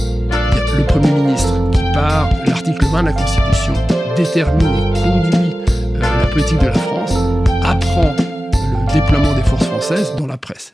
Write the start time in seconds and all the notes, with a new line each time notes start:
Already playing: A#1 G3 F4 A4 A#4 C5 F5
0.31 D4 F4 A4 D5, closed hi-hat
0.52 kick, snare
0.67 A4 D5, closed hi-hat, tambourine
0.87 G1 C5 F5, kick, closed hi-hat
1.02 A#4 D5 G5, snare, closed hi-hat
1.25 C5 F5
1.36 F1 F3 C4, closed hi-hat, tambourine
1.41 E3 A4
1.75 G5, kick, closed hi-hat
2.10 F5, closed hi-hat, tambourine
2.31 kick, snare
2.46 snare, closed hi-hat
2.81 G1 A5, kick, closed hi-hat, tambourine
3.04 G5
3.16 D5 F5, closed hi-hat
3.38 E5, kick
3.53 E5, kick, closed hi-hat, tambourine
3.75 A1 C5, closed hi-hat
3.89 G4 C5 D5, snare, closed hi-hat
4.10 A4 D5
4.24 C5, closed hi-hat, tambourine
4.46 D2 C5 F5
4.57 G1 G3 F4, kick, closed hi-hat
4.62 A4 A#4 G5
4.95 F5, closed hi-hat, tambourine
5.32 snare, closed hi-hat
5.67 A#1, kick, closed hi-hat, tambourine
6.02 D4 F4 A4 D5, closed hi-hat
6.24 kick, snare
6.38 A4 D5, closed hi-hat, tambourine
6.59 G1 C5 F5, kick, closed hi-hat
6.72 A#4 D5 G5, snare, closed hi-hat
6.97 C5 F5
7.08 F1 F3 C4, closed hi-hat, tambourine
7.13 E3 A4
7.46 G5, kick, closed hi-hat
7.81 F5, closed hi-hat, tambourine
8.03 kick, snare
8.18 snare, closed hi-hat
8.53 G1 A5, kick, closed hi-hat, tambourine
8.75 G5
8.87 D5 F5, closed hi-hat
9.09 E5, kick
9.24 E5, kick, closed hi-hat, tambourine
9.46 A1 C5, kick, closed hi-hat
9.59 G4 C5 D5, snare, closed hi-hat
9.82 A4 D5
9.96 C5, closed hi-hat, tambourine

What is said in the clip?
Dire, le Premier ministre, qui par l'article 20 de la Constitution détermine et conduit euh, la politique de la France, apprend le déploiement des forces françaises dans la presse.